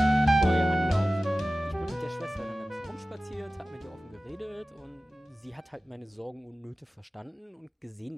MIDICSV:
0, 0, Header, 1, 5, 480
1, 0, Start_track
1, 0, Tempo, 483092
1, 424, Time_signature, 4, 2, 24, 8
1, 8045, End_track
2, 0, Start_track
2, 0, Title_t, "Trumpet"
2, 0, Program_c, 0, 56
2, 0, Note_on_c, 0, 78, 84
2, 262, Note_off_c, 0, 78, 0
2, 268, Note_on_c, 0, 79, 106
2, 445, Note_on_c, 0, 78, 92
2, 460, Note_off_c, 0, 79, 0
2, 913, Note_on_c, 0, 76, 79
2, 927, Note_off_c, 0, 78, 0
2, 1226, Note_off_c, 0, 76, 0
2, 1239, Note_on_c, 0, 73, 84
2, 1398, Note_on_c, 0, 74, 92
2, 1413, Note_off_c, 0, 73, 0
2, 1708, Note_off_c, 0, 74, 0
2, 1721, Note_on_c, 0, 67, 73
2, 1891, Note_on_c, 0, 71, 77
2, 1905, Note_off_c, 0, 67, 0
2, 2194, Note_off_c, 0, 71, 0
2, 2201, Note_on_c, 0, 74, 95
2, 2365, Note_on_c, 0, 73, 89
2, 2380, Note_off_c, 0, 74, 0
2, 2671, Note_off_c, 0, 73, 0
2, 2678, Note_on_c, 0, 71, 95
2, 2847, Note_on_c, 0, 69, 82
2, 2862, Note_off_c, 0, 71, 0
2, 3147, Note_off_c, 0, 69, 0
2, 3153, Note_on_c, 0, 68, 82
2, 3319, Note_on_c, 0, 67, 76
2, 3334, Note_off_c, 0, 68, 0
2, 3628, Note_on_c, 0, 68, 85
2, 3643, Note_off_c, 0, 67, 0
2, 3804, Note_on_c, 0, 69, 75
2, 3819, Note_off_c, 0, 68, 0
2, 4100, Note_off_c, 0, 69, 0
2, 4106, Note_on_c, 0, 71, 83
2, 4272, Note_on_c, 0, 73, 84
2, 4287, Note_off_c, 0, 71, 0
2, 4444, Note_on_c, 0, 74, 93
2, 4459, Note_off_c, 0, 73, 0
2, 4609, Note_on_c, 0, 73, 83
2, 4624, Note_off_c, 0, 74, 0
2, 4772, Note_on_c, 0, 71, 75
2, 4787, Note_off_c, 0, 73, 0
2, 5071, Note_off_c, 0, 71, 0
2, 5077, Note_on_c, 0, 73, 94
2, 5247, Note_on_c, 0, 74, 81
2, 5262, Note_off_c, 0, 73, 0
2, 5549, Note_off_c, 0, 74, 0
2, 5555, Note_on_c, 0, 79, 96
2, 5647, Note_off_c, 0, 79, 0
2, 8045, End_track
3, 0, Start_track
3, 0, Title_t, "Upright piano"
3, 0, Program_c, 1, 0
3, 411, Note_on_c, 1, 54, 56
3, 416, Note_on_c, 1, 59, 52
3, 419, Note_on_c, 1, 64, 51
3, 420, Note_on_c, 1, 69, 51
3, 428, Note_on_c, 1, 73, 62
3, 1758, Note_off_c, 1, 54, 0
3, 1761, Note_off_c, 1, 59, 0
3, 1762, Note_off_c, 1, 64, 0
3, 1763, Note_off_c, 1, 69, 0
3, 1767, Note_off_c, 1, 73, 0
3, 3777, Note_on_c, 1, 52, 59
3, 3783, Note_on_c, 1, 57, 53
3, 3787, Note_on_c, 1, 62, 54
3, 3788, Note_on_c, 1, 67, 51
3, 3794, Note_on_c, 1, 71, 66
3, 4065, Note_off_c, 1, 52, 0
3, 4068, Note_off_c, 1, 57, 0
3, 4070, Note_off_c, 1, 62, 0
3, 4071, Note_off_c, 1, 67, 0
3, 4074, Note_off_c, 1, 71, 0
3, 6011, Note_on_c, 1, 50, 57
3, 6012, Note_on_c, 1, 55, 52
3, 6013, Note_on_c, 1, 61, 57
3, 6021, Note_on_c, 1, 66, 53
3, 6022, Note_on_c, 1, 69, 69
3, 6177, Note_off_c, 1, 50, 0
3, 6177, Note_off_c, 1, 55, 0
3, 6178, Note_off_c, 1, 61, 0
3, 6181, Note_off_c, 1, 66, 0
3, 6182, Note_off_c, 1, 69, 0
3, 8045, End_track
4, 0, Start_track
4, 0, Title_t, "Upright bass"
4, 0, Program_c, 2, 32
4, 0, Note_on_c, 2, 38, 83
4, 405, Note_off_c, 2, 38, 0
4, 421, Note_on_c, 2, 40, 82
4, 887, Note_off_c, 2, 40, 0
4, 896, Note_on_c, 2, 43, 86
4, 1364, Note_off_c, 2, 43, 0
4, 1381, Note_on_c, 2, 40, 75
4, 1847, Note_off_c, 2, 40, 0
4, 1865, Note_on_c, 2, 47, 82
4, 2329, Note_off_c, 2, 47, 0
4, 2337, Note_on_c, 2, 45, 81
4, 2804, Note_off_c, 2, 45, 0
4, 2821, Note_on_c, 2, 43, 86
4, 3286, Note_off_c, 2, 43, 0
4, 3302, Note_on_c, 2, 42, 74
4, 3767, Note_off_c, 2, 42, 0
4, 3781, Note_on_c, 2, 40, 85
4, 4246, Note_off_c, 2, 40, 0
4, 4256, Note_on_c, 2, 38, 77
4, 4724, Note_off_c, 2, 38, 0
4, 4738, Note_on_c, 2, 35, 80
4, 5205, Note_off_c, 2, 35, 0
4, 5213, Note_on_c, 2, 31, 72
4, 5682, Note_off_c, 2, 31, 0
4, 5692, Note_on_c, 2, 32, 80
4, 6162, Note_off_c, 2, 32, 0
4, 8045, End_track
5, 0, Start_track
5, 0, Title_t, "Drums"
5, 264, Note_on_c, 9, 36, 43
5, 268, Note_on_c, 9, 51, 39
5, 363, Note_off_c, 9, 36, 0
5, 367, Note_off_c, 9, 51, 0
5, 422, Note_on_c, 9, 51, 62
5, 522, Note_off_c, 9, 51, 0
5, 905, Note_on_c, 9, 44, 45
5, 905, Note_on_c, 9, 51, 64
5, 1005, Note_off_c, 9, 44, 0
5, 1005, Note_off_c, 9, 51, 0
5, 1225, Note_on_c, 9, 51, 41
5, 1325, Note_off_c, 9, 51, 0
5, 1383, Note_on_c, 9, 51, 57
5, 1482, Note_off_c, 9, 51, 0
5, 1704, Note_on_c, 9, 36, 50
5, 1803, Note_off_c, 9, 36, 0
5, 1868, Note_on_c, 9, 44, 49
5, 1868, Note_on_c, 9, 51, 58
5, 1967, Note_off_c, 9, 44, 0
5, 1967, Note_off_c, 9, 51, 0
5, 2189, Note_on_c, 9, 51, 37
5, 2288, Note_off_c, 9, 51, 0
5, 2349, Note_on_c, 9, 51, 52
5, 2449, Note_off_c, 9, 51, 0
5, 2822, Note_on_c, 9, 44, 51
5, 2822, Note_on_c, 9, 51, 56
5, 2921, Note_off_c, 9, 44, 0
5, 2921, Note_off_c, 9, 51, 0
5, 3146, Note_on_c, 9, 51, 38
5, 3245, Note_off_c, 9, 51, 0
5, 3303, Note_on_c, 9, 51, 58
5, 3403, Note_off_c, 9, 51, 0
5, 3465, Note_on_c, 9, 38, 29
5, 3564, Note_off_c, 9, 38, 0
5, 3622, Note_on_c, 9, 38, 38
5, 3721, Note_off_c, 9, 38, 0
5, 3786, Note_on_c, 9, 44, 51
5, 3786, Note_on_c, 9, 51, 64
5, 3885, Note_off_c, 9, 44, 0
5, 3885, Note_off_c, 9, 51, 0
5, 4103, Note_on_c, 9, 36, 52
5, 4107, Note_on_c, 9, 51, 37
5, 4202, Note_off_c, 9, 36, 0
5, 4207, Note_off_c, 9, 51, 0
5, 4264, Note_on_c, 9, 51, 57
5, 4363, Note_off_c, 9, 51, 0
5, 4742, Note_on_c, 9, 44, 51
5, 4742, Note_on_c, 9, 51, 60
5, 4842, Note_off_c, 9, 44, 0
5, 4842, Note_off_c, 9, 51, 0
5, 5063, Note_on_c, 9, 51, 38
5, 5162, Note_off_c, 9, 51, 0
5, 5220, Note_on_c, 9, 51, 60
5, 5319, Note_off_c, 9, 51, 0
5, 5700, Note_on_c, 9, 44, 47
5, 5700, Note_on_c, 9, 51, 63
5, 5799, Note_off_c, 9, 44, 0
5, 5799, Note_off_c, 9, 51, 0
5, 6018, Note_on_c, 9, 51, 40
5, 6117, Note_off_c, 9, 51, 0
5, 8045, End_track
0, 0, End_of_file